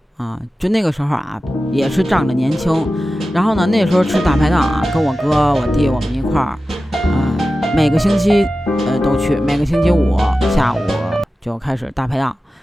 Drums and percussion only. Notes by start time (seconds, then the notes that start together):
1.47 brush sweep, kick
1.82 snare, hi-hat pedal
2.04 snare
2.16 brush sweep, kick
2.51 snare, hi-hat pedal
2.73 snare
2.85 brush sweep, kick
3.20 snare, hi-hat pedal
3.55 brush sweep, kick
3.90 snare, hi-hat pedal
4.02 snare
4.14 snare
4.25 brush sweep, kick, crash
4.61 snare, hi-hat pedal
4.83 snare, ride
4.96 brush sweep
5.31 snare, hi-hat pedal
5.54 snare
5.65 brush sweep, kick
6.01 snare, hi-hat pedal
6.34 brush sweep, kick
6.69 snare, hi-hat pedal
6.92 snare, ride
7.05 brush sweep
7.39 snare, hi-hat pedal
7.62 snare
7.74 brush sweep, kick
8.08 snare, hi-hat pedal
8.43 brush sweep, kick
8.78 snare, hi-hat pedal
9.13 brush sweep, kick
9.48 snare, hi-hat pedal
9.83 brush sweep, kick
10.18 snare, hi-hat pedal
10.41 snare, ride
10.53 brush sweep
10.88 snare, hi-hat pedal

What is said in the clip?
啊，就那个时候啊，也是仗着年轻，然后呢，那时候吃大排档啊，跟我哥、我弟我们一块儿。嗯，每个星期，呃，都去。每个星期五下午就开始大排档。